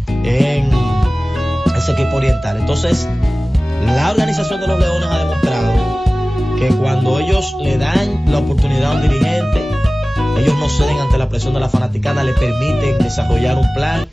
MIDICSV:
0, 0, Header, 1, 7, 480
1, 0, Start_track
1, 0, Key_signature, 5, "minor"
1, 0, Tempo, 630252
1, 781, Time_signature, 4, 2, 24, 8
1, 10692, End_track
2, 0, Start_track
2, 0, Title_t, "Overdriven electric guitar"
2, 0, Program_c, 0, 29
2, 558, Note_on_c, 0, 66, 90
2, 783, Note_off_c, 0, 66, 0
2, 805, Note_on_c, 0, 71, 93
2, 1026, Note_off_c, 0, 71, 0
2, 1042, Note_on_c, 0, 73, 90
2, 1265, Note_off_c, 0, 73, 0
2, 1279, Note_on_c, 0, 76, 99
2, 2681, Note_off_c, 0, 76, 0
2, 2962, Note_on_c, 0, 79, 102
2, 3079, Note_off_c, 0, 79, 0
2, 3199, Note_on_c, 0, 79, 86
2, 3317, Note_off_c, 0, 79, 0
2, 3336, Note_on_c, 0, 75, 84
2, 3431, Note_off_c, 0, 75, 0
2, 3446, Note_on_c, 0, 79, 86
2, 3561, Note_off_c, 0, 79, 0
2, 3581, Note_on_c, 0, 75, 82
2, 3673, Note_off_c, 0, 75, 0
2, 3691, Note_on_c, 0, 73, 93
2, 3823, Note_off_c, 0, 73, 0
2, 3823, Note_on_c, 0, 75, 86
2, 3915, Note_off_c, 0, 75, 0
2, 3930, Note_on_c, 0, 74, 100
2, 4043, Note_off_c, 0, 74, 0
2, 4058, Note_on_c, 0, 73, 81
2, 4152, Note_off_c, 0, 73, 0
2, 4166, Note_on_c, 0, 67, 87
2, 4387, Note_off_c, 0, 67, 0
2, 4400, Note_on_c, 0, 66, 95
2, 5799, Note_off_c, 0, 66, 0
2, 6798, Note_on_c, 0, 78, 109
2, 6916, Note_off_c, 0, 78, 0
2, 6933, Note_on_c, 0, 75, 85
2, 7028, Note_off_c, 0, 75, 0
2, 7034, Note_on_c, 0, 78, 97
2, 7163, Note_off_c, 0, 78, 0
2, 7163, Note_on_c, 0, 75, 95
2, 7263, Note_off_c, 0, 75, 0
2, 7279, Note_on_c, 0, 74, 103
2, 7408, Note_off_c, 0, 74, 0
2, 7408, Note_on_c, 0, 73, 83
2, 7505, Note_off_c, 0, 73, 0
2, 7512, Note_on_c, 0, 75, 104
2, 7632, Note_off_c, 0, 75, 0
2, 7646, Note_on_c, 0, 73, 108
2, 7758, Note_off_c, 0, 73, 0
2, 7758, Note_on_c, 0, 71, 95
2, 7888, Note_off_c, 0, 71, 0
2, 7888, Note_on_c, 0, 73, 93
2, 7986, Note_off_c, 0, 73, 0
2, 7999, Note_on_c, 0, 71, 100
2, 8222, Note_off_c, 0, 71, 0
2, 8238, Note_on_c, 0, 71, 92
2, 8462, Note_off_c, 0, 71, 0
2, 9190, Note_on_c, 0, 73, 93
2, 9421, Note_off_c, 0, 73, 0
2, 9424, Note_on_c, 0, 75, 97
2, 9766, Note_off_c, 0, 75, 0
2, 9766, Note_on_c, 0, 73, 97
2, 9872, Note_off_c, 0, 73, 0
2, 9908, Note_on_c, 0, 78, 93
2, 10384, Note_off_c, 0, 78, 0
2, 10394, Note_on_c, 0, 78, 100
2, 10631, Note_off_c, 0, 78, 0
2, 10634, Note_on_c, 0, 75, 83
2, 10692, Note_off_c, 0, 75, 0
2, 10692, End_track
3, 0, Start_track
3, 0, Title_t, "String section"
3, 0, Program_c, 1, 48
3, 281, Note_on_c, 1, 59, 83
3, 288, Note_on_c, 1, 66, 85
3, 301, Note_on_c, 1, 68, 101
3, 531, Note_off_c, 1, 59, 0
3, 534, Note_off_c, 1, 66, 0
3, 541, Note_off_c, 1, 68, 0
3, 773, Note_on_c, 1, 63, 71
3, 785, Note_on_c, 1, 64, 70
3, 786, Note_on_c, 1, 68, 81
3, 1257, Note_off_c, 1, 63, 0
3, 1264, Note_off_c, 1, 64, 0
3, 1264, Note_off_c, 1, 68, 0
3, 2215, Note_on_c, 1, 59, 88
3, 2223, Note_on_c, 1, 64, 81
3, 2229, Note_on_c, 1, 66, 94
3, 2459, Note_off_c, 1, 59, 0
3, 2462, Note_off_c, 1, 64, 0
3, 2466, Note_off_c, 1, 66, 0
3, 2685, Note_on_c, 1, 61, 84
3, 2693, Note_on_c, 1, 63, 88
3, 2699, Note_on_c, 1, 67, 101
3, 3174, Note_off_c, 1, 61, 0
3, 3178, Note_off_c, 1, 63, 0
3, 3181, Note_off_c, 1, 67, 0
3, 4126, Note_on_c, 1, 61, 79
3, 4135, Note_on_c, 1, 63, 67
3, 4140, Note_on_c, 1, 70, 86
3, 4374, Note_off_c, 1, 61, 0
3, 4378, Note_off_c, 1, 63, 0
3, 4381, Note_off_c, 1, 70, 0
3, 4610, Note_on_c, 1, 59, 72
3, 4612, Note_on_c, 1, 66, 69
3, 4620, Note_on_c, 1, 68, 85
3, 5095, Note_off_c, 1, 59, 0
3, 5097, Note_off_c, 1, 66, 0
3, 5100, Note_off_c, 1, 68, 0
3, 6046, Note_on_c, 1, 59, 96
3, 6057, Note_on_c, 1, 66, 87
3, 6062, Note_on_c, 1, 68, 94
3, 6293, Note_off_c, 1, 59, 0
3, 6298, Note_off_c, 1, 66, 0
3, 6301, Note_off_c, 1, 68, 0
3, 6524, Note_on_c, 1, 59, 93
3, 6535, Note_on_c, 1, 66, 82
3, 6543, Note_on_c, 1, 68, 112
3, 7011, Note_off_c, 1, 59, 0
3, 7017, Note_off_c, 1, 66, 0
3, 7021, Note_off_c, 1, 68, 0
3, 7963, Note_on_c, 1, 59, 79
3, 7969, Note_on_c, 1, 66, 62
3, 7977, Note_on_c, 1, 68, 79
3, 8211, Note_off_c, 1, 59, 0
3, 8214, Note_off_c, 1, 66, 0
3, 8218, Note_off_c, 1, 68, 0
3, 10692, End_track
4, 0, Start_track
4, 0, Title_t, "Clean electric guitar"
4, 0, Program_c, 2, 27
4, 58, Note_on_c, 2, 68, 75
4, 61, Note_on_c, 2, 63, 74
4, 64, Note_on_c, 2, 59, 79
4, 66, Note_on_c, 2, 54, 67
4, 212, Note_off_c, 2, 68, 0
4, 213, Note_off_c, 2, 63, 0
4, 215, Note_off_c, 2, 59, 0
4, 216, Note_off_c, 2, 54, 0
4, 544, Note_on_c, 2, 68, 70
4, 545, Note_on_c, 2, 63, 67
4, 549, Note_on_c, 2, 59, 59
4, 553, Note_on_c, 2, 54, 51
4, 695, Note_off_c, 2, 68, 0
4, 696, Note_off_c, 2, 63, 0
4, 697, Note_off_c, 2, 59, 0
4, 699, Note_off_c, 2, 54, 0
4, 1019, Note_on_c, 2, 68, 68
4, 1028, Note_on_c, 2, 63, 66
4, 1031, Note_on_c, 2, 59, 58
4, 1173, Note_off_c, 2, 68, 0
4, 1177, Note_off_c, 2, 63, 0
4, 1179, Note_off_c, 2, 59, 0
4, 1500, Note_on_c, 2, 68, 62
4, 1505, Note_on_c, 2, 63, 62
4, 1510, Note_on_c, 2, 59, 49
4, 1653, Note_off_c, 2, 68, 0
4, 1656, Note_off_c, 2, 63, 0
4, 1658, Note_off_c, 2, 59, 0
4, 1979, Note_on_c, 2, 68, 78
4, 1986, Note_on_c, 2, 63, 79
4, 1991, Note_on_c, 2, 59, 68
4, 2133, Note_off_c, 2, 68, 0
4, 2137, Note_off_c, 2, 63, 0
4, 2139, Note_off_c, 2, 59, 0
4, 2458, Note_on_c, 2, 68, 82
4, 2465, Note_on_c, 2, 63, 71
4, 2469, Note_on_c, 2, 59, 67
4, 2613, Note_off_c, 2, 68, 0
4, 2616, Note_off_c, 2, 63, 0
4, 2618, Note_off_c, 2, 59, 0
4, 2938, Note_on_c, 2, 67, 69
4, 2944, Note_on_c, 2, 61, 70
4, 2948, Note_on_c, 2, 58, 60
4, 3092, Note_off_c, 2, 67, 0
4, 3095, Note_off_c, 2, 61, 0
4, 3097, Note_off_c, 2, 58, 0
4, 3421, Note_on_c, 2, 67, 63
4, 3425, Note_on_c, 2, 61, 65
4, 3430, Note_on_c, 2, 58, 53
4, 3574, Note_off_c, 2, 67, 0
4, 3576, Note_off_c, 2, 61, 0
4, 3578, Note_off_c, 2, 58, 0
4, 3894, Note_on_c, 2, 67, 80
4, 3899, Note_on_c, 2, 61, 71
4, 3904, Note_on_c, 2, 58, 66
4, 4050, Note_off_c, 2, 67, 0
4, 4053, Note_off_c, 2, 61, 0
4, 4055, Note_off_c, 2, 58, 0
4, 4374, Note_on_c, 2, 67, 70
4, 4380, Note_on_c, 2, 61, 61
4, 4385, Note_on_c, 2, 58, 64
4, 4530, Note_off_c, 2, 67, 0
4, 4533, Note_off_c, 2, 61, 0
4, 4535, Note_off_c, 2, 58, 0
4, 4853, Note_on_c, 2, 66, 74
4, 4857, Note_on_c, 2, 63, 68
4, 4861, Note_on_c, 2, 59, 65
4, 4863, Note_on_c, 2, 51, 57
4, 5009, Note_off_c, 2, 66, 0
4, 5011, Note_off_c, 2, 63, 0
4, 5014, Note_off_c, 2, 59, 0
4, 5015, Note_off_c, 2, 51, 0
4, 5338, Note_on_c, 2, 66, 63
4, 5340, Note_on_c, 2, 63, 70
4, 5343, Note_on_c, 2, 59, 67
4, 5347, Note_on_c, 2, 51, 60
4, 5492, Note_off_c, 2, 66, 0
4, 5493, Note_off_c, 2, 63, 0
4, 5494, Note_off_c, 2, 59, 0
4, 5496, Note_off_c, 2, 51, 0
4, 5823, Note_on_c, 2, 66, 77
4, 5826, Note_on_c, 2, 63, 88
4, 5828, Note_on_c, 2, 59, 74
4, 5833, Note_on_c, 2, 51, 70
4, 5974, Note_off_c, 2, 66, 0
4, 5976, Note_off_c, 2, 59, 0
4, 5976, Note_off_c, 2, 63, 0
4, 5979, Note_off_c, 2, 51, 0
4, 6297, Note_on_c, 2, 66, 88
4, 6302, Note_on_c, 2, 63, 86
4, 6305, Note_on_c, 2, 59, 72
4, 6307, Note_on_c, 2, 51, 67
4, 6451, Note_off_c, 2, 66, 0
4, 6453, Note_off_c, 2, 63, 0
4, 6455, Note_off_c, 2, 59, 0
4, 6456, Note_off_c, 2, 51, 0
4, 6779, Note_on_c, 2, 66, 72
4, 6784, Note_on_c, 2, 63, 77
4, 6786, Note_on_c, 2, 59, 71
4, 6791, Note_on_c, 2, 51, 61
4, 6932, Note_off_c, 2, 66, 0
4, 6934, Note_off_c, 2, 63, 0
4, 6935, Note_off_c, 2, 59, 0
4, 6938, Note_off_c, 2, 51, 0
4, 7262, Note_on_c, 2, 66, 71
4, 7266, Note_on_c, 2, 63, 60
4, 7268, Note_on_c, 2, 59, 60
4, 7270, Note_on_c, 2, 51, 60
4, 7413, Note_off_c, 2, 66, 0
4, 7415, Note_off_c, 2, 63, 0
4, 7416, Note_off_c, 2, 59, 0
4, 7417, Note_off_c, 2, 51, 0
4, 7741, Note_on_c, 2, 66, 82
4, 7746, Note_on_c, 2, 63, 71
4, 7750, Note_on_c, 2, 59, 76
4, 7751, Note_on_c, 2, 51, 64
4, 7893, Note_off_c, 2, 66, 0
4, 7895, Note_off_c, 2, 63, 0
4, 7897, Note_off_c, 2, 51, 0
4, 7897, Note_off_c, 2, 59, 0
4, 8221, Note_on_c, 2, 66, 78
4, 8224, Note_on_c, 2, 63, 76
4, 8229, Note_on_c, 2, 59, 65
4, 8231, Note_on_c, 2, 51, 63
4, 8373, Note_off_c, 2, 66, 0
4, 8374, Note_off_c, 2, 63, 0
4, 8376, Note_off_c, 2, 59, 0
4, 8377, Note_off_c, 2, 51, 0
4, 8699, Note_on_c, 2, 66, 82
4, 8705, Note_on_c, 2, 63, 57
4, 8708, Note_on_c, 2, 59, 60
4, 8851, Note_off_c, 2, 66, 0
4, 8854, Note_off_c, 2, 63, 0
4, 8856, Note_off_c, 2, 59, 0
4, 9180, Note_on_c, 2, 66, 53
4, 9187, Note_on_c, 2, 63, 51
4, 9190, Note_on_c, 2, 59, 48
4, 9332, Note_off_c, 2, 66, 0
4, 9335, Note_off_c, 2, 63, 0
4, 9337, Note_off_c, 2, 59, 0
4, 9658, Note_on_c, 2, 66, 66
4, 9664, Note_on_c, 2, 63, 64
4, 9668, Note_on_c, 2, 59, 55
4, 9811, Note_off_c, 2, 66, 0
4, 9815, Note_off_c, 2, 63, 0
4, 9816, Note_off_c, 2, 59, 0
4, 10142, Note_on_c, 2, 66, 64
4, 10149, Note_on_c, 2, 63, 58
4, 10153, Note_on_c, 2, 59, 48
4, 10294, Note_off_c, 2, 66, 0
4, 10297, Note_off_c, 2, 63, 0
4, 10299, Note_off_c, 2, 59, 0
4, 10626, Note_on_c, 2, 66, 66
4, 10632, Note_on_c, 2, 63, 63
4, 10637, Note_on_c, 2, 59, 59
4, 10692, Note_off_c, 2, 59, 0
4, 10692, Note_off_c, 2, 63, 0
4, 10692, Note_off_c, 2, 66, 0
4, 10692, End_track
5, 0, Start_track
5, 0, Title_t, "Fingered electric bass"
5, 0, Program_c, 3, 33
5, 63, Note_on_c, 3, 32, 88
5, 275, Note_off_c, 3, 32, 0
5, 430, Note_on_c, 3, 34, 99
5, 529, Note_off_c, 3, 34, 0
5, 542, Note_on_c, 3, 32, 94
5, 659, Note_off_c, 3, 32, 0
5, 668, Note_on_c, 3, 30, 90
5, 768, Note_off_c, 3, 30, 0
5, 782, Note_on_c, 3, 28, 108
5, 1208, Note_off_c, 3, 28, 0
5, 1261, Note_on_c, 3, 40, 97
5, 1634, Note_off_c, 3, 40, 0
5, 1634, Note_on_c, 3, 35, 87
5, 1982, Note_on_c, 3, 28, 88
5, 1994, Note_off_c, 3, 35, 0
5, 2311, Note_off_c, 3, 28, 0
5, 2350, Note_on_c, 3, 34, 105
5, 2700, Note_off_c, 3, 34, 0
5, 2700, Note_on_c, 3, 39, 92
5, 3127, Note_off_c, 3, 39, 0
5, 3184, Note_on_c, 3, 51, 102
5, 3396, Note_off_c, 3, 51, 0
5, 3553, Note_on_c, 3, 39, 94
5, 3863, Note_off_c, 3, 39, 0
5, 3901, Note_on_c, 3, 39, 93
5, 4114, Note_off_c, 3, 39, 0
5, 4270, Note_on_c, 3, 33, 105
5, 4484, Note_off_c, 3, 33, 0
5, 4618, Note_on_c, 3, 32, 105
5, 5046, Note_off_c, 3, 32, 0
5, 5102, Note_on_c, 3, 44, 93
5, 5472, Note_off_c, 3, 44, 0
5, 5472, Note_on_c, 3, 39, 93
5, 5820, Note_on_c, 3, 32, 82
5, 5831, Note_off_c, 3, 39, 0
5, 6149, Note_off_c, 3, 32, 0
5, 6190, Note_on_c, 3, 39, 111
5, 6536, Note_on_c, 3, 32, 104
5, 6548, Note_off_c, 3, 39, 0
5, 6964, Note_off_c, 3, 32, 0
5, 7019, Note_on_c, 3, 44, 100
5, 7232, Note_off_c, 3, 44, 0
5, 7388, Note_on_c, 3, 32, 91
5, 7699, Note_off_c, 3, 32, 0
5, 7735, Note_on_c, 3, 32, 87
5, 7950, Note_off_c, 3, 32, 0
5, 8107, Note_on_c, 3, 37, 108
5, 8321, Note_off_c, 3, 37, 0
5, 8458, Note_on_c, 3, 32, 90
5, 8885, Note_off_c, 3, 32, 0
5, 8938, Note_on_c, 3, 44, 91
5, 9308, Note_off_c, 3, 44, 0
5, 9308, Note_on_c, 3, 39, 90
5, 9656, Note_on_c, 3, 32, 85
5, 9668, Note_off_c, 3, 39, 0
5, 9987, Note_off_c, 3, 32, 0
5, 10028, Note_on_c, 3, 39, 100
5, 10381, Note_on_c, 3, 32, 92
5, 10393, Note_off_c, 3, 39, 0
5, 10692, Note_off_c, 3, 32, 0
5, 10692, End_track
6, 0, Start_track
6, 0, Title_t, "Muted fingered electric bass strokes"
6, 4144, Note_on_c, 9, 29, 41
6, 4220, Note_off_c, 9, 29, 0
6, 10692, End_track
7, 0, Start_track
7, 0, Title_t, "Drums"
7, 64, Note_on_c, 9, 42, 60
7, 141, Note_off_c, 9, 42, 0
7, 195, Note_on_c, 9, 42, 47
7, 271, Note_off_c, 9, 42, 0
7, 303, Note_on_c, 9, 42, 84
7, 306, Note_on_c, 9, 38, 108
7, 379, Note_off_c, 9, 42, 0
7, 382, Note_off_c, 9, 38, 0
7, 435, Note_on_c, 9, 42, 44
7, 511, Note_off_c, 9, 42, 0
7, 542, Note_on_c, 9, 36, 72
7, 543, Note_on_c, 9, 46, 79
7, 618, Note_off_c, 9, 36, 0
7, 620, Note_off_c, 9, 46, 0
7, 674, Note_on_c, 9, 42, 38
7, 750, Note_off_c, 9, 42, 0
7, 781, Note_on_c, 9, 36, 122
7, 782, Note_on_c, 9, 42, 87
7, 858, Note_off_c, 9, 36, 0
7, 858, Note_off_c, 9, 42, 0
7, 1022, Note_on_c, 9, 42, 56
7, 1098, Note_off_c, 9, 42, 0
7, 1153, Note_on_c, 9, 42, 36
7, 1229, Note_off_c, 9, 42, 0
7, 1262, Note_on_c, 9, 42, 77
7, 1265, Note_on_c, 9, 38, 108
7, 1339, Note_off_c, 9, 42, 0
7, 1342, Note_off_c, 9, 38, 0
7, 1502, Note_on_c, 9, 42, 63
7, 1578, Note_off_c, 9, 42, 0
7, 1631, Note_on_c, 9, 42, 38
7, 1707, Note_off_c, 9, 42, 0
7, 1740, Note_on_c, 9, 42, 78
7, 1741, Note_on_c, 9, 36, 91
7, 1816, Note_off_c, 9, 42, 0
7, 1818, Note_off_c, 9, 36, 0
7, 1875, Note_on_c, 9, 38, 35
7, 1951, Note_off_c, 9, 38, 0
7, 1981, Note_on_c, 9, 42, 56
7, 2058, Note_off_c, 9, 42, 0
7, 2113, Note_on_c, 9, 42, 40
7, 2189, Note_off_c, 9, 42, 0
7, 2221, Note_on_c, 9, 42, 79
7, 2224, Note_on_c, 9, 38, 118
7, 2297, Note_off_c, 9, 42, 0
7, 2300, Note_off_c, 9, 38, 0
7, 2461, Note_on_c, 9, 46, 83
7, 2462, Note_on_c, 9, 36, 79
7, 2464, Note_on_c, 9, 38, 37
7, 2537, Note_off_c, 9, 46, 0
7, 2538, Note_off_c, 9, 36, 0
7, 2540, Note_off_c, 9, 38, 0
7, 2701, Note_on_c, 9, 36, 122
7, 2701, Note_on_c, 9, 42, 96
7, 2777, Note_off_c, 9, 36, 0
7, 2777, Note_off_c, 9, 42, 0
7, 2835, Note_on_c, 9, 42, 42
7, 2911, Note_off_c, 9, 42, 0
7, 2942, Note_on_c, 9, 42, 65
7, 3018, Note_off_c, 9, 42, 0
7, 3179, Note_on_c, 9, 42, 92
7, 3182, Note_on_c, 9, 38, 110
7, 3256, Note_off_c, 9, 42, 0
7, 3259, Note_off_c, 9, 38, 0
7, 3312, Note_on_c, 9, 42, 47
7, 3389, Note_off_c, 9, 42, 0
7, 3419, Note_on_c, 9, 42, 69
7, 3495, Note_off_c, 9, 42, 0
7, 3549, Note_on_c, 9, 42, 43
7, 3625, Note_off_c, 9, 42, 0
7, 3659, Note_on_c, 9, 42, 94
7, 3660, Note_on_c, 9, 36, 93
7, 3735, Note_off_c, 9, 42, 0
7, 3736, Note_off_c, 9, 36, 0
7, 3794, Note_on_c, 9, 38, 38
7, 3870, Note_off_c, 9, 38, 0
7, 3899, Note_on_c, 9, 42, 68
7, 3975, Note_off_c, 9, 42, 0
7, 4028, Note_on_c, 9, 42, 45
7, 4104, Note_off_c, 9, 42, 0
7, 4134, Note_on_c, 9, 42, 97
7, 4137, Note_on_c, 9, 38, 116
7, 4210, Note_off_c, 9, 42, 0
7, 4213, Note_off_c, 9, 38, 0
7, 4268, Note_on_c, 9, 42, 42
7, 4345, Note_off_c, 9, 42, 0
7, 4375, Note_on_c, 9, 46, 89
7, 4378, Note_on_c, 9, 36, 70
7, 4451, Note_off_c, 9, 46, 0
7, 4454, Note_off_c, 9, 36, 0
7, 4508, Note_on_c, 9, 42, 38
7, 4584, Note_off_c, 9, 42, 0
7, 4618, Note_on_c, 9, 36, 127
7, 4618, Note_on_c, 9, 42, 91
7, 4694, Note_off_c, 9, 42, 0
7, 4695, Note_off_c, 9, 36, 0
7, 4859, Note_on_c, 9, 42, 62
7, 4936, Note_off_c, 9, 42, 0
7, 4992, Note_on_c, 9, 42, 40
7, 5068, Note_off_c, 9, 42, 0
7, 5099, Note_on_c, 9, 42, 84
7, 5102, Note_on_c, 9, 38, 104
7, 5176, Note_off_c, 9, 42, 0
7, 5179, Note_off_c, 9, 38, 0
7, 5339, Note_on_c, 9, 42, 66
7, 5415, Note_off_c, 9, 42, 0
7, 5469, Note_on_c, 9, 42, 38
7, 5545, Note_off_c, 9, 42, 0
7, 5577, Note_on_c, 9, 42, 86
7, 5578, Note_on_c, 9, 36, 90
7, 5653, Note_off_c, 9, 42, 0
7, 5654, Note_off_c, 9, 36, 0
7, 5817, Note_on_c, 9, 42, 66
7, 5893, Note_off_c, 9, 42, 0
7, 5947, Note_on_c, 9, 42, 43
7, 6023, Note_off_c, 9, 42, 0
7, 6055, Note_on_c, 9, 42, 91
7, 6058, Note_on_c, 9, 38, 118
7, 6131, Note_off_c, 9, 42, 0
7, 6134, Note_off_c, 9, 38, 0
7, 6295, Note_on_c, 9, 46, 80
7, 6297, Note_on_c, 9, 36, 74
7, 6371, Note_off_c, 9, 46, 0
7, 6373, Note_off_c, 9, 36, 0
7, 6534, Note_on_c, 9, 42, 94
7, 6537, Note_on_c, 9, 36, 116
7, 6610, Note_off_c, 9, 42, 0
7, 6613, Note_off_c, 9, 36, 0
7, 6665, Note_on_c, 9, 42, 45
7, 6741, Note_off_c, 9, 42, 0
7, 6773, Note_on_c, 9, 42, 72
7, 6849, Note_off_c, 9, 42, 0
7, 6906, Note_on_c, 9, 36, 76
7, 6982, Note_off_c, 9, 36, 0
7, 7013, Note_on_c, 9, 42, 87
7, 7016, Note_on_c, 9, 38, 105
7, 7089, Note_off_c, 9, 42, 0
7, 7092, Note_off_c, 9, 38, 0
7, 7145, Note_on_c, 9, 42, 49
7, 7221, Note_off_c, 9, 42, 0
7, 7252, Note_on_c, 9, 42, 70
7, 7256, Note_on_c, 9, 36, 82
7, 7328, Note_off_c, 9, 42, 0
7, 7332, Note_off_c, 9, 36, 0
7, 7384, Note_on_c, 9, 42, 43
7, 7387, Note_on_c, 9, 38, 39
7, 7460, Note_off_c, 9, 42, 0
7, 7463, Note_off_c, 9, 38, 0
7, 7495, Note_on_c, 9, 42, 91
7, 7496, Note_on_c, 9, 36, 96
7, 7571, Note_off_c, 9, 42, 0
7, 7572, Note_off_c, 9, 36, 0
7, 7734, Note_on_c, 9, 42, 77
7, 7811, Note_off_c, 9, 42, 0
7, 7862, Note_on_c, 9, 42, 46
7, 7939, Note_off_c, 9, 42, 0
7, 7974, Note_on_c, 9, 42, 97
7, 7977, Note_on_c, 9, 38, 127
7, 8051, Note_off_c, 9, 42, 0
7, 8054, Note_off_c, 9, 38, 0
7, 8105, Note_on_c, 9, 42, 44
7, 8181, Note_off_c, 9, 42, 0
7, 8214, Note_on_c, 9, 46, 90
7, 8217, Note_on_c, 9, 36, 82
7, 8217, Note_on_c, 9, 38, 35
7, 8290, Note_off_c, 9, 46, 0
7, 8293, Note_off_c, 9, 36, 0
7, 8293, Note_off_c, 9, 38, 0
7, 8345, Note_on_c, 9, 42, 42
7, 8421, Note_off_c, 9, 42, 0
7, 8454, Note_on_c, 9, 42, 84
7, 8457, Note_on_c, 9, 36, 101
7, 8530, Note_off_c, 9, 42, 0
7, 8534, Note_off_c, 9, 36, 0
7, 8695, Note_on_c, 9, 42, 50
7, 8771, Note_off_c, 9, 42, 0
7, 8936, Note_on_c, 9, 42, 70
7, 8939, Note_on_c, 9, 38, 107
7, 9012, Note_off_c, 9, 42, 0
7, 9015, Note_off_c, 9, 38, 0
7, 9068, Note_on_c, 9, 42, 36
7, 9145, Note_off_c, 9, 42, 0
7, 9178, Note_on_c, 9, 42, 58
7, 9254, Note_off_c, 9, 42, 0
7, 9418, Note_on_c, 9, 42, 82
7, 9419, Note_on_c, 9, 36, 83
7, 9494, Note_off_c, 9, 42, 0
7, 9496, Note_off_c, 9, 36, 0
7, 9549, Note_on_c, 9, 42, 38
7, 9552, Note_on_c, 9, 38, 33
7, 9625, Note_off_c, 9, 42, 0
7, 9628, Note_off_c, 9, 38, 0
7, 9659, Note_on_c, 9, 42, 57
7, 9735, Note_off_c, 9, 42, 0
7, 9898, Note_on_c, 9, 42, 78
7, 9901, Note_on_c, 9, 38, 108
7, 9974, Note_off_c, 9, 42, 0
7, 9977, Note_off_c, 9, 38, 0
7, 10139, Note_on_c, 9, 46, 82
7, 10140, Note_on_c, 9, 36, 70
7, 10215, Note_off_c, 9, 46, 0
7, 10216, Note_off_c, 9, 36, 0
7, 10270, Note_on_c, 9, 42, 34
7, 10346, Note_off_c, 9, 42, 0
7, 10380, Note_on_c, 9, 36, 125
7, 10380, Note_on_c, 9, 42, 87
7, 10456, Note_off_c, 9, 42, 0
7, 10457, Note_off_c, 9, 36, 0
7, 10510, Note_on_c, 9, 42, 38
7, 10586, Note_off_c, 9, 42, 0
7, 10619, Note_on_c, 9, 42, 59
7, 10692, Note_off_c, 9, 42, 0
7, 10692, End_track
0, 0, End_of_file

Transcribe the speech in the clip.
en ese equipo oriental. Entonces, la organización de los Leones ha demostrado que cuando ellos le dan la oportunidad a un dirigente, ellos no ceden ante la presión de la fanaticada, le permiten desarrollar un plan,